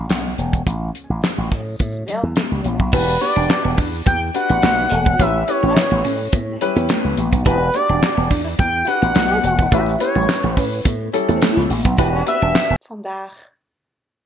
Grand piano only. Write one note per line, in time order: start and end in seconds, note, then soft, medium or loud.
2.92 3.12 D4 medium
2.92 3.12 F#4 medium
2.92 3.12 G4 medium
2.92 3.12 B4 medium
3.21 3.95 D4 medium
3.21 3.95 F#4 medium
3.21 3.95 G4 medium
3.21 3.95 B4 medium
4.34 4.89 D4 medium
4.34 4.89 F#4 medium
4.34 4.90 G4 medium
4.34 4.90 B4 medium
5.19 5.38 C#4 medium
5.19 5.38 E4 medium
5.19 5.39 G4 medium
5.19 5.39 B4 medium
5.48 6.21 C#4 medium
5.48 6.21 E4 medium
5.48 6.22 G4 medium
5.48 6.22 B4 medium
6.61 7.16 C#4 medium
6.61 7.16 E4 medium
6.61 7.16 G4 medium
6.61 7.16 B4 loud
7.46 7.65 D4 medium
7.46 7.65 F#4 medium
7.46 7.65 G4 medium
7.46 7.65 B4 medium
7.74 8.48 D4 medium
7.74 8.48 F#4 medium
7.74 8.48 G4 medium
7.74 8.48 D5 medium
8.87 9.42 D4 medium
8.87 9.42 F#4 medium
8.87 9.42 G4 medium
8.87 9.42 B4 medium
9.72 9.91 C#4 medium
9.72 9.91 E4 medium
9.72 9.91 G4 medium
9.72 9.91 B4 medium
10.00 10.74 C#4 medium
10.00 10.74 E4 medium
10.00 10.74 G4 medium
10.00 10.74 B4 medium
11.13 11.68 C#4 medium
11.13 11.68 E4 medium
11.13 11.68 G4 medium
11.13 11.69 A4 loud
11.98 12.17 D4 loud
11.98 12.17 F#4 medium
11.98 12.17 G4 medium
11.98 12.18 B4 loud
12.27 12.76 D4 medium
12.27 12.76 F#4 medium
12.27 12.76 G4 medium
12.27 12.76 B4 medium